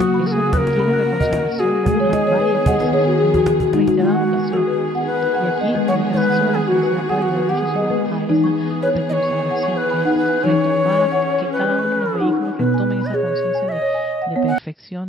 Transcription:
Already playing: string section C#3 A#3 F#4, marimba F#3, native american-style wooden flute F#4
0.00 marimba D#6, cajon slap
0.14 marimba B5, cajon slap
0.27 native american-style wooden flute A#4
0.32 native american-style wooden flute G#4
0.40 marimba D#6, cajon slap
0.53 native american-style wooden flute B4, marimba D#6, cajon bass, cajon slap
0.58 native american-style wooden flute A#4
0.67 cajon slap
0.79 marimba B5
0.94 marimba F#6
1.06 cajon slap
1.20 marimba D#5, cajon bass
1.33 cajon slap
1.59 marimba F#4, native american-style wooden flute G#4
1.86 string section D#3 B3 G#4, marimba G#3, cajon bass
2.00 marimba C#5, cajon slap
2.13 marimba D#5, cajon slap
2.27 marimba C#5
2.39 marimba B4, cajon slap
2.54 marimba C#5
2.66 marimba D#5 F#5, cajon bass
2.80 marimba B4, cajon slap
2.93 marimba G#4 C#5
3.07 marimba F#4
3.20 marimba G#4, cajon slap
3.34 marimba F#4, cajon bass, cajon slap
3.46 marimba G#4, cajon slap
3.60 marimba F#4, cajon bass
3.73 marimba G#3 D#4, cajon slap
3.87 marimba F#4, cajon slap
4.00 string section D#3 B3 G#4, marimba G#3, native american-style wooden flute F#4
4.15 marimba F#5
4.53 marimba F#4, native american-style wooden flute G#4 A#4
4.68 marimba B4
4.95 marimba F#5
5.07 native american-style wooden flute B4
5.22 marimba B4
5.35 marimba F#5
5.61 marimba D#5
5.75 marimba G#3 B4
5.88 native american-style wooden flute C#5, marimba F#5
6.13 marimba G#3, native american-style wooden flute B4 C#5
6.29 marimba F#5
6.54 native american-style wooden flute G#4, marimba G#5
6.67 native american-style wooden flute F#4, marimba F#4
6.83 marimba B4
7.09 native american-style wooden flute G#4, marimba F#5
7.22 native american-style wooden flute F#4
7.36 marimba B4
7.49 native american-style wooden flute G#4, marimba F#5
7.76 marimba D#5
7.90 marimba G#3 B4
8.29 marimba E3 D#4, string section E3 G#4
8.44 marimba C#6
8.70 marimba D#6
8.82 native american-style wooden flute B4, marimba C#5
9.09 native american-style wooden flute C#5 D#5
9.23 marimba C#6
9.51 marimba F#5
9.63 marimba C#6
9.77 native american-style wooden flute B4
9.91 marimba B5
10.05 marimba D#4 F#5
10.18 native american-style wooden flute B4
10.44 marimba E3 D#4, string section C#4, native american-style wooden flute C#5
10.58 marimba C#6
10.98 marimba C#5
11.12 marimba F#5
11.40 marimba C#6
11.53 native american-style wooden flute B4
11.79 marimba C#6
12.06 marimba B5
12.20 marimba D#4 F#5
12.33 marimba C#6
12.59 marimba B2 B3, native american-style wooden flute B4
12.74 marimba G#5
13.01 marimba B5
13.06 native american-style wooden flute D#5
13.14 marimba G#4, native american-style wooden flute C#5
13.28 marimba C#5
13.55 marimba G#5
13.69 native american-style wooden flute D#5 E5
13.82 marimba C#5
13.94 marimba G#5
14.22 marimba F#5
14.36 marimba B3 C#5
14.48 native american-style wooden flute F#5, marimba G#5

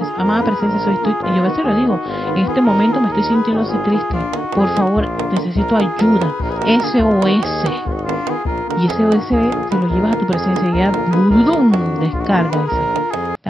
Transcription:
0.01 alto saxophone F4, cornet G#4
0.18 tuba F2, cornet A#4
0.23 alto saxophone F4
0.39 euphonium D3, french horn A#3, cornet B4
0.49 alto saxophone G#4
0.60 tuba A#1, cornet A#4
0.67 alto saxophone F4
0.83 euphonium D3, french horn A#3
1.01 euphonium D3, french horn A#3, cornet G#4
1.05 alto saxophone F4
1.20 tuba G#1, alto saxophone B3, cornet F4
1.43 euphonium D#3, french horn B3, cornet F#4
1.49 alto saxophone D#4
1.63 tuba D#2, alto saxophone D#4, cornet G#4
1.85 euphonium D#3, french horn B3, alto saxophone D#4, cornet F#4
2.05 tuba G#1, alto saxophone B3, cornet F4
2.25 euphonium D#3, french horn B3
2.44 euphonium D#3, french horn B3
2.48 alto saxophone F4, cornet G#4
2.65 tuba G#1, alto saxophone D#4, cornet A#4
2.88 euphonium D#3, french horn B3, alto saxophone F4
2.93 cornet G#4
3.08 tuba D#2, alto saxophone D#4
3.12 cornet A#4
3.32 euphonium D#3, french horn B3, alto saxophone G#4, cornet B4
3.50 tuba G#1, alto saxophone D#4, cornet G#4
3.57 alto saxophone D#4, cornet F#4
3.65 french horn B3, alto saxophone F4, cornet G#4
3.73 euphonium D#3
3.88 french horn B3
3.93 euphonium D#3, alto saxophone F4, cornet G#4
4.10 tuba A#1, alto saxophone D4, cornet F4, davul low
4.21 davul high
4.32 euphonium D3, french horn A#3, alto saxophone D#4, davul high
4.37 cornet F#4
4.52 tuba F2, alto saxophone F4, davul high
4.59 cornet G#4
4.74 euphonium D3, french horn A#3, alto saxophone D#4, davul high
4.81 cornet F#4
4.87 davul high
4.96 tuba A#1, alto saxophone D4, davul low
5.01 cornet F4
5.07 davul high
5.16 euphonium D3, french horn A#3, davul high
5.33 french horn A#3, davul high
5.37 euphonium D3
5.55 tuba A#1, alto saxophone F4, cornet A#4, davul low
5.69 davul high
5.77 euphonium D3, french horn A#3, alto saxophone F4, cornet G#4, davul high
5.98 tuba F2, alto saxophone F4, cornet A#4, davul high
6.20 euphonium D3, french horn A#3, alto saxophone G#4, cornet B4, davul high
6.30 davul high
6.40 tuba A#1, alto saxophone F4, cornet A#4, davul low
6.49 alto saxophone G#4, cornet B4, davul high
6.56 alto saxophone F#4, cornet A#4
6.62 euphonium D3, french horn A#3, davul high
6.80 euphonium D3, french horn A#3, alto saxophone F4, cornet G#4, davul high
6.99 tuba G#1, alto saxophone B3, cornet F4, davul low
7.11 davul high
7.22 euphonium D#3, french horn B3, cornet F#4, davul high
7.27 alto saxophone D#4
7.43 tuba D#2, alto saxophone D#4, cornet G#4, davul high
7.66 euphonium D#3, french horn B3, alto saxophone D#4, cornet F#4, davul high
7.77 davul high
7.85 tuba G#1, alto saxophone B3, cornet F4, davul low
7.92 alto saxophone D#4, cornet F#4
7.99 cornet F4, davul high
8.05 euphonium D#3, french horn B3, alto saxophone D4
8.09 davul high
8.27 euphonium D#3, french horn B3, alto saxophone F4, cornet G#4, davul high
8.45 tuba A#1, alto saxophone F4, cornet A#4, davul low
8.58 davul high
8.67 euphonium D3, french horn A#3, alto saxophone F#4, cornet A#4, davul high
8.80 davul high
8.88 tuba F2, alto saxophone F4, cornet G#4, davul high
9.12 euphonium D3, french horn A#3, alto saxophone D#4, cornet F#4, davul high
9.32 tuba A#1, alto saxophone F4, cornet G#4, davul low
9.43 davul high
9.52 euphonium D3, french horn A#3, davul high
9.63 davul high
9.71 euphonium D3, french horn A#3, alto saxophone F#4, cornet B4, davul high
9.82 alto saxophone G#4, cornet B4, davul high
9.88 tuba A#1, alto saxophone F4, cornet A#4, davul low
10.12 euphonium D3, french horn A#3, davul high
10.30 tuba F2, alto saxophone F4, cornet G#4, davul high
10.44 davul high
10.52 euphonium D3, french horn A#3
10.56 davul high
10.66 davul high
10.72 tuba A#1, alto saxophone F4, cornet A#4, davul low
10.86 davul high
10.94 euphonium D3, french horn A#3, davul high
11.11 euphonium D3, french horn A#3, alto saxophone G#4, cornet B4, davul high
11.30 tuba A#1, alto saxophone F4, cornet A#4, davul low
11.53 euphonium D3, french horn A#3, davul high
11.71 tuba F2, alto saxophone D4, cornet F#4, davul high
11.86 davul high
11.96 euphonium D3, french horn A#3
12.05 davul high
12.12 tuba A#1, cornet F4, davul low
12.18 alto saxophone D4, cornet F#4
12.24 alto saxophone D#4, davul high
12.29 alto saxophone D4, cornet F4
12.34 euphonium D3, french horn A#3
12.50 euphonium D3, french horn A#3, cornet B4, davul high
12.55 alto saxophone G#4
12.68 tuba A#1, cornet A#4
12.72 alto saxophone F4, davul low
12.94 euphonium D3, french horn A#3, davul high
13.11 tuba F2, cornet G#4, davul high
13.15 alto saxophone F4
13.25 davul high

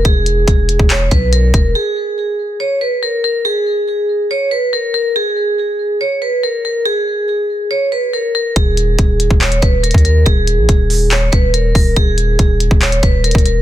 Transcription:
0.05 808-style bass E1, vibraphone G#4, kick, closed hi-hat
0.26 closed hi-hat
0.48 808-style bass E1, kick, closed hi-hat
0.69 closed hi-hat
0.79 808-style bass E1, kick
0.90 vibraphone C#5, clap, closed hi-hat
1.11 808-style bass B1, vibraphone B4, kick, closed hi-hat
1.33 vibraphone A#4, closed hi-hat
1.54 808-style bass E1, vibraphone A#4, kick, closed hi-hat
1.75 vibraphone G#4
2.60 vibraphone C#5
2.81 vibraphone B4
3.03 vibraphone A#4
3.24 vibraphone A#4
3.45 vibraphone G#4
4.31 vibraphone C#5
4.51 vibraphone B4
4.73 vibraphone A#4
4.94 vibraphone A#4
5.16 vibraphone G#4
6.01 vibraphone C#5
6.22 vibraphone B4
6.43 vibraphone A#4
6.65 vibraphone A#4
6.86 vibraphone G#4
7.71 vibraphone C#5
7.92 vibraphone B4
8.13 vibraphone A#4
8.35 vibraphone A#4
8.56 808-style bass D#1, vibraphone G#4, kick, closed hi-hat
8.77 closed hi-hat
8.99 808-style bass D#1, kick, closed hi-hat
9.20 closed hi-hat
9.31 808-style bass D#1, kick
9.41 vibraphone C#5, clap, closed hi-hat
9.52 closed hi-hat
9.62 808-style bass D#1, vibraphone B4, kick, closed hi-hat
9.83 vibraphone A#4, closed hi-hat
9.91 808-style bass D#2, kick, closed hi-hat
9.98 closed hi-hat
10.05 vibraphone A#4, closed hi-hat
10.26 808-style bass D#1, vibraphone G#4, kick, closed hi-hat
10.47 closed hi-hat
10.58 808-style bass A#1
10.69 kick, closed hi-hat
10.90 open hi-hat
11.11 vibraphone C#5, clap, closed hi-hat
11.32 808-style bass D#1, vibraphone B4, kick, closed hi-hat
11.54 vibraphone A#4, closed hi-hat
11.75 808-style bass D#1, vibraphone A#4, kick, open hi-hat
11.96 808-style bass D#1, vibraphone G#4, kick, closed hi-hat
12.18 closed hi-hat
12.39 808-style bass D#1, kick, closed hi-hat
12.60 closed hi-hat
12.71 808-style bass D#1, kick
12.82 vibraphone C#5, clap, closed hi-hat
12.92 closed hi-hat
13.03 808-style bass D#1, vibraphone B4, kick, closed hi-hat
13.24 vibraphone A#4, closed hi-hat
13.31 808-style bass D#1, kick, closed hi-hat
13.38 closed hi-hat
13.46 vibraphone A#4, closed hi-hat

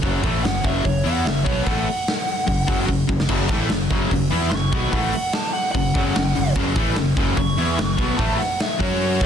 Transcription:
0.02 fingered electric bass F#1, distorted electric guitar F#2 C#3 F#3, kick
0.22 fingered electric bass A1, distorted electric guitar A2 E3 A3, kick, open hi-hat
0.43 fingered electric bass F#1, distorted electric guitar F#2 C#3, lead electric guitar F#5, snare, open hi-hat
0.64 fingered electric bass F#1, distorted electric guitar F#2 C#3 F#3, lead electric guitar E5, kick, open hi-hat
0.83 fingered electric bass F#1, distorted electric guitar F#2 C#3, lead electric guitar C#5, kick, open hi-hat
1.04 fingered electric bass E2, distorted electric guitar E3 B3 E4, lead electric guitar F#5, open hi-hat
1.24 fingered electric bass F#1, distorted electric guitar F#2 C#3, lead electric guitar E5, snare, open hi-hat
1.44 fingered electric bass B1, distorted electric guitar B2 F#3 B3, lead electric guitar C#5, kick, open hi-hat
1.63 fingered electric bass A1, distorted electric guitar A2 E3, lead electric guitar F#5, kick
1.67 distorted electric guitar A3, open hi-hat
1.86 open hi-hat
2.07 snare, open hi-hat
2.28 open hi-hat
2.46 fingered electric bass F#1, distorted electric guitar F#2 C#3, kick, open hi-hat
2.67 fingered electric bass F#1, distorted electric guitar F#2 C#3 F#3, kick, open hi-hat
2.86 fingered electric bass F#1, distorted electric guitar F#2 C#3, kick
3.07 fingered electric bass F#1, distorted electric guitar F#2 C#3, kick
3.20 snare
3.29 fingered electric bass F#1, distorted electric guitar F#2 C#3 F#3, kick, open hi-hat, crash
3.48 fingered electric bass A1, distorted electric guitar A2 E3 A3, kick, snare, open hi-hat
3.69 fingered electric bass F#1, distorted electric guitar F#2 C#3, snare, open hi-hat
3.90 fingered electric bass F#1, distorted electric guitar F#2 C#3 F#3, kick, open hi-hat
4.11 fingered electric bass F#1, distorted electric guitar F#2 C#3, kick, open hi-hat
4.31 fingered electric bass E2, distorted electric guitar E3 B3 E4, open hi-hat
4.50 fingered electric bass F#1, distorted electric guitar F#2 C#3, lead electric guitar C#6, snare
4.72 fingered electric bass B1, distorted electric guitar B2 F#3 B3, kick, open hi-hat
4.91 fingered electric bass A1, distorted electric guitar A2 E3 A3, lead electric guitar F#5, kick, open hi-hat
5.13 lead electric guitar F#5, open hi-hat
5.33 lead electric guitar A5, snare, open hi-hat
5.53 lead electric guitar F#5, open hi-hat
5.72 fingered electric bass F#1, distorted electric guitar F#2 C#3, lead electric guitar F#5, kick, open hi-hat
5.94 fingered electric bass F#1, distorted electric guitar F#2 C#3 F#3, kick, open hi-hat
6.15 fingered electric bass F#1, distorted electric guitar F#2 C#3, snare, open hi-hat
6.35 fingered electric bass F#1, distorted electric guitar F#2 C#3, open hi-hat
6.55 fingered electric bass F#1, distorted electric guitar F#2 C#3 F#3, kick, open hi-hat
6.75 fingered electric bass A1, distorted electric guitar A2 E3 A3, kick, open hi-hat
6.96 fingered electric bass F#1, distorted electric guitar F#2 C#3, snare, open hi-hat
7.17 fingered electric bass F#1, distorted electric guitar F#2 C#3 F#3, kick, open hi-hat
7.37 fingered electric bass F#1, distorted electric guitar F#2 C#3, lead electric guitar C#6, kick, open hi-hat
7.57 fingered electric bass E2, distorted electric guitar E3 B3 E4, open hi-hat
7.78 fingered electric bass F#1, distorted electric guitar F#2 C#3, snare, open hi-hat
7.97 fingered electric bass B1, distorted electric guitar B2 F#3 B3, kick, open hi-hat
8.17 fingered electric bass A1, distorted electric guitar A2 E3 A3, lead electric guitar A5, kick, open hi-hat
8.39 lead electric guitar F#5, snare, open hi-hat
8.60 lead electric guitar E5, snare, open hi-hat
8.79 fingered electric bass F#2, distorted electric guitar F#3 C#4 F#4, lead electric guitar C#5, kick, open hi-hat
9.01 open hi-hat
9.21 fingered electric bass A1, distorted electric guitar A2 E3 A3, kick

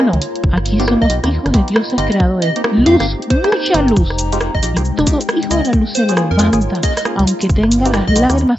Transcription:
Already playing: analog synth pad G#3 A#3 D#4 F4, ambient pad F4 C#5 A#5
0.13 fm bass C#2, closed hi-hat
0.22 open hi-hat
0.36 closed hi-hat
0.44 fm bass G1, analog synth pad B3, kick
0.58 cross-stick
0.66 open hi-hat
0.80 synth stab B3 D#4 F4 G4, ambient pad D#5, closed hi-hat
0.88 synth stab F4 G4, cross-stick
1.02 fm bass B1, digital synth lead D#5, kick
1.10 fm bass B1, synth stab B3 D#4 F4 G4, open hi-hat
1.24 fm bass D#2, synth stab B3 D#4 F4 G4, ambient pad B5, cross-stick, closed hi-hat
1.46 fm bass G1, cross-stick, closed hi-hat
1.54 synth stab B3 D#4 F4 G4, kick, open hi-hat
1.68 closed hi-hat
1.76 cross-stick
1.90 closed hi-hat
1.98 fm bass G1, synth stab B3 D#4 F4 G4, digital synth lead D#5, open hi-hat
2.12 closed hi-hat
2.20 analog synth pad C4 G4, ambient pad D#4, kick
2.42 digital synth lead D#5, open hi-hat
2.56 synth stab A#3 C4 D#4 G4, closed hi-hat
2.64 synth stab A#3 C4 D#4 G4, cross-stick
2.78 fm bass C2
2.86 fm bass F2, synth stab A#3 C4 D#4 G4, ambient pad C5, digital synth lead F5, open hi-hat
3.00 fm bass G1, synth stab A#3 C4 D#4 G4, digital synth lead F5, ambient pad A#5, cross-stick, closed hi-hat
3.22 closed hi-hat
3.30 digital synth lead C5, kick, open hi-hat
3.44 synth stab A#3 C4 D#4 G4, cross-stick, closed hi-hat
3.52 cross-stick
3.66 closed hi-hat
3.74 fm bass G1, synth stab A#3 C4 D#4 G4, open hi-hat
3.88 closed hi-hat
3.96 fm bass F1, analog synth pad G#3 C4, kick, cabasa
4.10 cross-stick
4.19 open hi-hat, cabasa
4.30 ambient pad G#3, synth stab G#3 D#4 F4 G4, closed hi-hat, cabasa
4.41 synth stab D#4 F4 G4, cross-stick, cabasa
4.55 fm bass G#1, digital synth lead D#5, kick
4.63 fm bass A#1, synth stab G#3 D#4 F4 G4, open hi-hat, cabasa
4.67 ambient pad G5
4.77 fm bass C2, synth stab G#3 D#4 F4 G4, cross-stick, closed hi-hat, cabasa
4.85 cabasa
4.99 fm bass F1, cross-stick, closed hi-hat
5.07 synth stab G#3 D#4 F4 G4, kick, open hi-hat, cabasa
5.21 closed hi-hat, cabasa
5.29 cross-stick, cabasa
5.43 closed hi-hat
5.51 fm bass C#2, synth stab A#3 C#4 F4 G#4, analog synth pad A#3 F4, ambient pad F4, digital synth lead D#5, open hi-hat, cabasa
5.65 closed hi-hat, cabasa
5.73 kick, cabasa
5.95 digital synth lead C5, ambient pad C#5, open hi-hat, cabasa
6.09 synth stab A#3 C#4 F4 G#4, closed hi-hat, cabasa
6.17 synth stab A#3 C#4 F4 G#4, cross-stick, cabasa
6.31 fm bass F2, digital synth lead A#4, ambient pad A#5
6.39 fm bass F2, synth stab A#3 C#4 F4 G#4, digital synth lead A#4, open hi-hat, cabasa
6.53 fm bass G#1, synth stab A#3 C#4 F4 G#4, cross-stick, closed hi-hat, cabasa
6.61 cabasa
6.75 closed hi-hat
6.83 synth stab A#3 C#4 F4 G#4, digital synth lead D#5, kick, open hi-hat, cabasa
6.97 digital synth lead D#5, cross-stick, closed hi-hat, cabasa
7.05 synth stab A#3 C#4 F4 G#4, cross-stick, cabasa
7.19 fm bass C#2, closed hi-hat
7.27 open hi-hat, cabasa
7.41 closed hi-hat, cabasa
7.49 fm bass G1, analog synth pad B3 D#4, kick, cabasa
7.63 cross-stick
7.68 ambient pad D#5, open hi-hat, cabasa
7.76 ambient pad B5
7.85 synth stab B3 D#4 F4 G4, closed hi-hat, cabasa
7.94 synth stab B3 D#4 F4 G4, cross-stick, cabasa
8.07 fm bass B1, digital synth lead D#5, kick
8.16 fm bass B1, synth stab B3 D#4 F4 G4, open hi-hat, cabasa
8.30 fm bass D#2, synth stab B3 D#4 F4 G4, cross-stick, closed hi-hat, cabasa
8.38 cabasa

